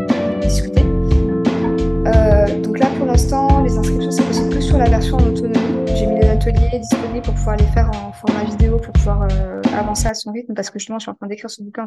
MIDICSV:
0, 0, Header, 1, 5, 480
1, 0, Start_track
1, 0, Tempo, 681818
1, 541, Time_signature, 4, 2, 24, 8
1, 7105, End_track
2, 0, Start_track
2, 0, Title_t, "Violin section"
2, 0, Program_c, 0, 48
2, 64, Note_on_c, 0, 74, 87
2, 279, Note_off_c, 0, 74, 0
2, 7105, End_track
3, 0, Start_track
3, 0, Title_t, "Vibraphone"
3, 0, Program_c, 1, 11
3, 0, Control_c, 1, 64, 127
3, 0, Note_on_c, 1, 54, 70
3, 0, Note_on_c, 1, 55, 80
3, 0, Note_on_c, 1, 62, 73
3, 0, Note_on_c, 1, 66, 71
3, 0, Note_on_c, 1, 71, 85
3, 0, Note_on_c, 1, 74, 79
3, 535, Note_on_c, 1, 53, 88
3, 544, Note_on_c, 1, 60, 86
3, 550, Note_off_c, 1, 55, 0
3, 550, Control_c, 1, 64, 0
3, 552, Note_off_c, 1, 54, 0
3, 552, Note_off_c, 1, 66, 0
3, 553, Note_on_c, 1, 64, 87
3, 555, Note_off_c, 1, 62, 0
3, 556, Note_off_c, 1, 71, 0
3, 557, Note_off_c, 1, 74, 0
3, 562, Note_on_c, 1, 69, 97
3, 662, Control_c, 1, 64, 127
3, 830, Note_off_c, 1, 53, 0
3, 834, Note_off_c, 1, 60, 0
3, 839, Note_off_c, 1, 64, 0
3, 843, Note_off_c, 1, 69, 0
3, 907, Note_on_c, 1, 53, 89
3, 916, Note_on_c, 1, 60, 80
3, 925, Note_on_c, 1, 64, 82
3, 934, Note_on_c, 1, 69, 90
3, 1096, Note_off_c, 1, 53, 0
3, 1101, Note_off_c, 1, 60, 0
3, 1105, Note_off_c, 1, 64, 0
3, 1110, Note_off_c, 1, 69, 0
3, 1147, Note_on_c, 1, 53, 86
3, 1156, Note_on_c, 1, 60, 78
3, 1166, Note_on_c, 1, 64, 94
3, 1175, Note_on_c, 1, 69, 102
3, 1911, Note_off_c, 1, 53, 0
3, 1916, Note_off_c, 1, 60, 0
3, 1921, Note_off_c, 1, 64, 0
3, 1925, Note_off_c, 1, 69, 0
3, 2451, Note_on_c, 1, 53, 91
3, 2460, Note_on_c, 1, 60, 78
3, 2469, Note_on_c, 1, 64, 86
3, 2478, Note_on_c, 1, 69, 99
3, 2748, Note_off_c, 1, 53, 0
3, 2752, Note_off_c, 1, 60, 0
3, 2756, Note_off_c, 1, 64, 0
3, 2761, Note_off_c, 1, 69, 0
3, 2807, Note_on_c, 1, 53, 97
3, 2817, Note_on_c, 1, 60, 80
3, 2825, Note_on_c, 1, 64, 76
3, 2835, Note_on_c, 1, 69, 96
3, 3007, Note_off_c, 1, 53, 0
3, 3011, Note_off_c, 1, 60, 0
3, 3016, Note_off_c, 1, 64, 0
3, 3020, Note_off_c, 1, 69, 0
3, 3058, Note_on_c, 1, 53, 89
3, 3067, Note_on_c, 1, 60, 86
3, 3075, Note_on_c, 1, 64, 90
3, 3085, Note_on_c, 1, 69, 107
3, 3827, Note_off_c, 1, 53, 0
3, 3831, Note_off_c, 1, 60, 0
3, 3835, Note_off_c, 1, 64, 0
3, 3840, Note_off_c, 1, 69, 0
3, 4035, Note_on_c, 1, 72, 64
3, 4040, Note_on_c, 1, 69, 59
3, 4129, Note_off_c, 1, 72, 0
3, 4134, Note_on_c, 1, 76, 75
3, 4138, Note_on_c, 1, 72, 61
3, 4140, Note_off_c, 1, 69, 0
3, 4262, Note_off_c, 1, 76, 0
3, 4264, Note_off_c, 1, 72, 0
3, 4272, Note_on_c, 1, 77, 64
3, 4390, Control_c, 1, 64, 0
3, 4500, Note_off_c, 1, 77, 0
3, 4519, Control_c, 1, 64, 127
3, 7105, End_track
4, 0, Start_track
4, 0, Title_t, "Sub bass"
4, 0, Program_c, 2, 38
4, 305, Note_on_c, 2, 31, 89
4, 415, Note_off_c, 2, 31, 0
4, 543, Note_on_c, 2, 29, 113
4, 859, Note_off_c, 2, 29, 0
4, 1157, Note_on_c, 2, 28, 49
4, 1199, Note_off_c, 2, 28, 0
4, 1265, Note_on_c, 2, 28, 102
4, 1468, Note_off_c, 2, 28, 0
4, 1512, Note_on_c, 2, 29, 102
4, 1712, Note_off_c, 2, 29, 0
4, 2217, Note_on_c, 2, 29, 90
4, 2330, Note_off_c, 2, 29, 0
4, 2463, Note_on_c, 2, 29, 116
4, 2779, Note_off_c, 2, 29, 0
4, 3076, Note_on_c, 2, 28, 50
4, 3119, Note_off_c, 2, 28, 0
4, 3185, Note_on_c, 2, 28, 96
4, 3388, Note_off_c, 2, 28, 0
4, 3432, Note_on_c, 2, 29, 101
4, 3632, Note_off_c, 2, 29, 0
4, 4146, Note_on_c, 2, 29, 91
4, 4255, Note_off_c, 2, 29, 0
4, 4384, Note_on_c, 2, 31, 107
4, 4699, Note_off_c, 2, 31, 0
4, 4997, Note_on_c, 2, 30, 48
4, 5040, Note_off_c, 2, 30, 0
4, 5106, Note_on_c, 2, 30, 95
4, 5309, Note_off_c, 2, 30, 0
4, 5352, Note_on_c, 2, 31, 91
4, 5552, Note_off_c, 2, 31, 0
4, 6058, Note_on_c, 2, 31, 95
4, 6171, Note_off_c, 2, 31, 0
4, 6305, Note_on_c, 2, 31, 108
4, 6620, Note_off_c, 2, 31, 0
4, 6917, Note_on_c, 2, 30, 48
4, 6960, Note_off_c, 2, 30, 0
4, 7026, Note_on_c, 2, 30, 98
4, 7105, Note_off_c, 2, 30, 0
4, 7105, End_track
5, 0, Start_track
5, 0, Title_t, "Drums"
5, 61, Note_on_c, 9, 82, 69
5, 63, Note_on_c, 9, 42, 91
5, 70, Note_on_c, 9, 38, 120
5, 71, Note_on_c, 9, 40, 98
5, 131, Note_off_c, 9, 82, 0
5, 133, Note_off_c, 9, 42, 0
5, 140, Note_off_c, 9, 38, 0
5, 141, Note_off_c, 9, 40, 0
5, 292, Note_on_c, 9, 42, 64
5, 309, Note_on_c, 9, 82, 46
5, 363, Note_off_c, 9, 42, 0
5, 380, Note_off_c, 9, 82, 0
5, 536, Note_on_c, 9, 82, 64
5, 540, Note_on_c, 9, 42, 94
5, 541, Note_on_c, 9, 36, 115
5, 606, Note_off_c, 9, 82, 0
5, 610, Note_off_c, 9, 42, 0
5, 611, Note_off_c, 9, 36, 0
5, 780, Note_on_c, 9, 42, 70
5, 784, Note_on_c, 9, 82, 54
5, 786, Note_on_c, 9, 36, 95
5, 851, Note_off_c, 9, 42, 0
5, 855, Note_off_c, 9, 82, 0
5, 856, Note_off_c, 9, 36, 0
5, 1020, Note_on_c, 9, 42, 86
5, 1023, Note_on_c, 9, 82, 68
5, 1031, Note_on_c, 9, 38, 122
5, 1032, Note_on_c, 9, 40, 104
5, 1090, Note_off_c, 9, 42, 0
5, 1093, Note_off_c, 9, 82, 0
5, 1101, Note_off_c, 9, 38, 0
5, 1102, Note_off_c, 9, 40, 0
5, 1157, Note_on_c, 9, 76, 74
5, 1227, Note_off_c, 9, 76, 0
5, 1255, Note_on_c, 9, 42, 67
5, 1264, Note_on_c, 9, 82, 48
5, 1326, Note_off_c, 9, 42, 0
5, 1334, Note_off_c, 9, 82, 0
5, 1499, Note_on_c, 9, 42, 90
5, 1503, Note_on_c, 9, 82, 71
5, 1510, Note_on_c, 9, 36, 104
5, 1569, Note_off_c, 9, 42, 0
5, 1574, Note_off_c, 9, 82, 0
5, 1580, Note_off_c, 9, 36, 0
5, 1629, Note_on_c, 9, 36, 98
5, 1700, Note_off_c, 9, 36, 0
5, 1737, Note_on_c, 9, 82, 56
5, 1742, Note_on_c, 9, 42, 73
5, 1807, Note_off_c, 9, 82, 0
5, 1812, Note_off_c, 9, 42, 0
5, 1982, Note_on_c, 9, 82, 74
5, 1985, Note_on_c, 9, 42, 93
5, 1991, Note_on_c, 9, 38, 119
5, 1992, Note_on_c, 9, 40, 100
5, 2052, Note_off_c, 9, 82, 0
5, 2055, Note_off_c, 9, 42, 0
5, 2062, Note_off_c, 9, 38, 0
5, 2063, Note_off_c, 9, 40, 0
5, 2214, Note_on_c, 9, 36, 95
5, 2214, Note_on_c, 9, 42, 65
5, 2228, Note_on_c, 9, 82, 47
5, 2284, Note_off_c, 9, 42, 0
5, 2285, Note_off_c, 9, 36, 0
5, 2299, Note_off_c, 9, 82, 0
5, 2456, Note_on_c, 9, 82, 65
5, 2460, Note_on_c, 9, 42, 91
5, 2461, Note_on_c, 9, 36, 116
5, 2527, Note_off_c, 9, 82, 0
5, 2531, Note_off_c, 9, 42, 0
5, 2532, Note_off_c, 9, 36, 0
5, 2701, Note_on_c, 9, 42, 70
5, 2705, Note_on_c, 9, 82, 52
5, 2772, Note_off_c, 9, 42, 0
5, 2775, Note_off_c, 9, 82, 0
5, 2940, Note_on_c, 9, 42, 85
5, 2943, Note_on_c, 9, 82, 68
5, 2950, Note_on_c, 9, 38, 126
5, 2952, Note_on_c, 9, 40, 111
5, 3010, Note_off_c, 9, 42, 0
5, 3013, Note_off_c, 9, 82, 0
5, 3021, Note_off_c, 9, 38, 0
5, 3022, Note_off_c, 9, 40, 0
5, 3076, Note_on_c, 9, 76, 76
5, 3147, Note_off_c, 9, 76, 0
5, 3175, Note_on_c, 9, 42, 68
5, 3183, Note_on_c, 9, 82, 46
5, 3245, Note_off_c, 9, 42, 0
5, 3253, Note_off_c, 9, 82, 0
5, 3314, Note_on_c, 9, 36, 104
5, 3384, Note_off_c, 9, 36, 0
5, 3419, Note_on_c, 9, 42, 90
5, 3422, Note_on_c, 9, 82, 73
5, 3430, Note_on_c, 9, 36, 101
5, 3489, Note_off_c, 9, 42, 0
5, 3493, Note_off_c, 9, 82, 0
5, 3500, Note_off_c, 9, 36, 0
5, 3653, Note_on_c, 9, 36, 99
5, 3656, Note_on_c, 9, 82, 58
5, 3661, Note_on_c, 9, 42, 72
5, 3724, Note_off_c, 9, 36, 0
5, 3727, Note_off_c, 9, 82, 0
5, 3732, Note_off_c, 9, 42, 0
5, 3900, Note_on_c, 9, 82, 73
5, 3904, Note_on_c, 9, 42, 92
5, 3911, Note_on_c, 9, 38, 123
5, 3912, Note_on_c, 9, 40, 98
5, 3970, Note_off_c, 9, 82, 0
5, 3974, Note_off_c, 9, 42, 0
5, 3981, Note_off_c, 9, 38, 0
5, 3982, Note_off_c, 9, 40, 0
5, 4133, Note_on_c, 9, 42, 65
5, 4147, Note_on_c, 9, 82, 47
5, 4204, Note_off_c, 9, 42, 0
5, 4218, Note_off_c, 9, 82, 0
5, 4381, Note_on_c, 9, 42, 85
5, 4382, Note_on_c, 9, 36, 108
5, 4451, Note_off_c, 9, 42, 0
5, 4452, Note_off_c, 9, 36, 0
5, 4622, Note_on_c, 9, 42, 66
5, 4627, Note_on_c, 9, 36, 94
5, 4692, Note_off_c, 9, 42, 0
5, 4697, Note_off_c, 9, 36, 0
5, 4861, Note_on_c, 9, 42, 83
5, 4872, Note_on_c, 9, 38, 118
5, 4873, Note_on_c, 9, 40, 105
5, 4932, Note_off_c, 9, 42, 0
5, 4942, Note_off_c, 9, 38, 0
5, 4943, Note_off_c, 9, 40, 0
5, 5096, Note_on_c, 9, 42, 65
5, 5166, Note_off_c, 9, 42, 0
5, 5339, Note_on_c, 9, 42, 86
5, 5350, Note_on_c, 9, 36, 97
5, 5410, Note_off_c, 9, 42, 0
5, 5421, Note_off_c, 9, 36, 0
5, 5470, Note_on_c, 9, 36, 97
5, 5540, Note_off_c, 9, 36, 0
5, 5582, Note_on_c, 9, 42, 70
5, 5653, Note_off_c, 9, 42, 0
5, 5825, Note_on_c, 9, 42, 85
5, 5831, Note_on_c, 9, 38, 121
5, 5833, Note_on_c, 9, 40, 94
5, 5895, Note_off_c, 9, 42, 0
5, 5902, Note_off_c, 9, 38, 0
5, 5903, Note_off_c, 9, 40, 0
5, 6054, Note_on_c, 9, 42, 65
5, 6055, Note_on_c, 9, 36, 90
5, 6124, Note_off_c, 9, 42, 0
5, 6126, Note_off_c, 9, 36, 0
5, 6301, Note_on_c, 9, 42, 91
5, 6302, Note_on_c, 9, 36, 109
5, 6372, Note_off_c, 9, 42, 0
5, 6373, Note_off_c, 9, 36, 0
5, 6543, Note_on_c, 9, 42, 67
5, 6613, Note_off_c, 9, 42, 0
5, 6781, Note_on_c, 9, 42, 82
5, 6792, Note_on_c, 9, 38, 121
5, 6793, Note_on_c, 9, 40, 103
5, 6852, Note_off_c, 9, 42, 0
5, 6862, Note_off_c, 9, 38, 0
5, 6864, Note_off_c, 9, 40, 0
5, 7016, Note_on_c, 9, 46, 46
5, 7087, Note_off_c, 9, 46, 0
5, 7105, End_track
0, 0, End_of_file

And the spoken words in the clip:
discutée. Mm. Euh, donc là, pour l'instant, les inscriptions, c'est possible que sur la version en autonomie. J'ai mis les ateliers disponibles pour pouvoir les faire en format vidéo, pour pouvoir euh, avancer à son rythme, parce que justement, je suis en train d'écrire ce bouquin en